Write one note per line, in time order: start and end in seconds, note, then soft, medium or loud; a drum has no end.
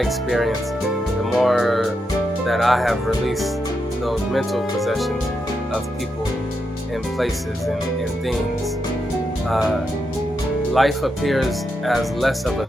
0.02 0.76 C2 medium
0.02 1.04 C3 medium
0.02 0.76 A#3 medium
0.02 0.76 E4 medium
0.02 2.06 A4 loud
0.02 0.77 A4 medium
0.02 0.31 E5 loud
0.02 kick medium
0.02 closed hi-hat medium
0.02 shaker medium
0.29 0.83 D5 medium
0.29 closed hi-hat soft
0.29 shaker soft
0.54 cross-stick medium
0.54 closed hi-hat soft
0.54 shaker medium
0.80 1.04 G2 medium
0.80 1.28 A#3 medium
0.80 1.28 E4 medium
0.80 1.29 A4 medium
0.80 1.06 C5 medium
0.80 closed hi-hat soft
0.80 shaker medium
1.06 1.30 G2 medium
1.06 2.07 G2 medium
1.06 1.56 A#4 medium
1.06 kick medium
1.06 closed hi-hat medium
1.06 shaker medium
1.31 2.05 G2 medium
1.31 2.06 A#3 medium
1.31 2.06 E4 medium
1.31 2.06 A4 medium
1.31 cross-stick medium
1.31 closed hi-hat soft
1.31 shaker soft
1.58 1.96 G4 medium
1.58 closed hi-hat soft
1.58 shaker medium
1.84 closed hi-hat soft
1.84 shaker medium
2.10 2.83 F2 medium
2.10 3.11 F3 medium
2.10 2.83 A3 medium
2.10 2.84 D4 medium
2.10 2.84 G4 medium
2.10 3.86 A4 medium
2.10 2.35 D5 medium
2.10 kick medium
2.10 cross-stick medium
2.10 closed hi-hat medium
2.10 shaker medium
2.35 2.90 C5 medium
2.35 closed hi-hat soft
2.35 shaker soft
2.62 closed hi-hat soft
2.62 shaker medium
2.87 3.11 C2 medium
2.87 3.35 A3 medium
2.87 3.36 D4 medium
2.87 3.35 G4 medium
2.87 closed hi-hat soft
2.87 shaker medium
2.91 3.16 A#4 medium
3.13 3.37 C2 medium
3.13 4.15 C3 medium
3.13 3.68 A4 medium
3.13 kick medium
3.13 cross-stick medium
3.13 closed hi-hat medium
3.13 shaker medium
3.39 4.13 C2 loud
3.39 3.87 A3 medium
3.39 3.87 D4 medium
3.39 3.87 G4 medium
3.39 closed hi-hat soft
3.39 shaker soft
3.65 cross-stick medium
3.65 closed hi-hat soft
3.65 shaker medium
3.69 4.03 F4 medium
3.91 4.91 B3 medium
3.91 4.91 F4 medium
3.91 closed hi-hat soft
3.91 shaker medium
4.17 4.91 G2 medium
4.17 5.19 G3 medium
4.17 5.95 G#4 loud
4.17 kick medium
4.17 closed hi-hat medium
4.17 shaker medium
4.21 4.46 D#5 loud
4.43 closed hi-hat soft
4.43 shaker soft
4.47 4.69 D5 medium
4.69 cross-stick medium
4.69 closed hi-hat soft
4.69 shaker medium
4.74 4.98 C5 medium
4.94 5.19 D2 medium
4.94 5.43 B3 medium
4.94 5.43 F4 medium
4.94 5.43 G#4 medium
4.94 closed hi-hat soft
4.94 shaker medium
4.99 5.97 B4 medium
5.21 5.45 D2 medium
5.21 6.22 D3 medium
5.21 kick medium
5.21 closed hi-hat medium
5.21 shaker medium
5.47 6.21 D2 medium
5.47 6.21 B3 medium
5.47 6.21 F4 medium
5.47 6.21 G#4 medium
5.47 cross-stick medium
5.47 closed hi-hat soft
5.47 shaker soft
5.73 closed hi-hat soft
5.99 closed hi-hat soft
5.99 shaker medium
6.25 6.98 A1 medium
6.25 7.26 A3 medium
6.25 6.99 C4 medium
6.25 6.99 G4 soft
6.25 6.99 B4 medium
6.25 kick medium
6.25 cross-stick medium
6.25 closed hi-hat medium
6.25 shaker medium
6.51 closed hi-hat soft
6.51 shaker soft
6.77 closed hi-hat soft
6.77 shaker soft
7.03 7.27 E2 medium
7.03 7.76 C4 medium
7.03 7.77 G4 medium
7.03 7.77 B4 medium
7.03 kick soft
7.03 closed hi-hat soft
7.03 shaker medium
7.29 7.77 E2 medium
7.29 8.30 E3 medium
7.29 kick medium
7.29 cross-stick medium
7.29 closed hi-hat soft
7.29 shaker medium
7.55 closed hi-hat soft
7.55 shaker soft
7.59 7.82 D5 medium
7.79 8.28 E2 medium
7.79 8.14 C4 medium
7.79 8.14 G4 medium
7.79 8.14 B4 medium
7.79 cross-stick medium
7.79 closed hi-hat soft
7.79 shaker medium
7.85 8.08 B4 medium
8.06 8.33 A4 medium
8.06 kick soft
8.06 closed hi-hat soft
8.06 shaker medium
8.32 9.06 G1 medium
8.32 9.33 G2 medium
8.32 8.79 F3 medium
8.32 8.80 B3 medium
8.32 8.80 D#4 medium
8.32 kick medium
8.32 closed hi-hat medium
8.32 shaker medium
8.38 8.60 A#4 medium
8.58 8.84 G#4 medium
8.58 closed hi-hat soft
8.58 shaker soft
8.84 9.57 F3 medium
8.84 9.58 B3 medium
8.84 9.58 D#4 medium
8.84 cross-stick medium
8.84 closed hi-hat soft
8.84 shaker medium
8.88 9.11 G4 medium
9.10 9.34 D#2 medium
9.10 9.36 F#4 medium
9.10 kick soft
9.10 closed hi-hat soft
9.10 shaker medium
9.35 9.84 D#2 medium
9.35 10.37 G2 medium
9.35 9.62 F4 medium
9.35 kick medium
9.35 closed hi-hat medium
9.35 shaker medium
9.61 10.35 F3 medium
9.61 10.35 B3 medium
9.61 10.35 D#4 medium
9.61 9.88 F#4 medium
9.61 cross-stick medium
9.61 closed hi-hat soft
9.61 shaker soft
9.87 10.36 D#2 medium
9.87 closed hi-hat soft
9.87 shaker medium
9.92 10.14 G4 medium
10.13 10.39 G#4 medium
10.13 kick soft
10.13 closed hi-hat soft
10.13 shaker medium
10.39 11.13 C2 medium
10.39 11.40 C3 medium
10.39 10.91 E3 medium
10.39 10.91 A3 medium
10.39 10.91 D4 medium
10.39 kick medium
10.39 cross-stick medium
10.39 closed hi-hat medium
10.39 shaker medium
10.43 11.41 A4 medium
10.64 closed hi-hat soft
10.64 shaker soft
10.91 closed hi-hat soft
10.91 shaker soft
11.16 11.41 G2 medium
11.16 11.90 E3 medium
11.16 11.91 A3 medium
11.16 11.91 D4 medium
11.16 kick soft
11.16 closed hi-hat soft
11.16 shaker medium
11.42 11.96 G2 medium
11.42 12.44 G2 medium
11.42 kick medium
11.42 cross-stick medium
11.42 closed hi-hat medium
11.42 shaker medium
11.68 closed hi-hat soft
11.68 shaker soft
11.94 12.43 B1 medium
11.94 12.28 E3 medium
11.94 12.28 A3 soft
11.94 12.29 D4 medium
11.94 cross-stick medium
11.94 closed hi-hat soft
11.94 shaker medium
12.20 kick soft
12.20 closed hi-hat soft
12.20 shaker medium
12.46 12.65 E2 medium
12.46 12.65 E3 medium
12.46 12.65 B3 medium
12.46 12.65 D4 medium
12.46 12.65 G4 medium
12.46 kick medium
12.46 closed hi-hat medium
12.46 shaker medium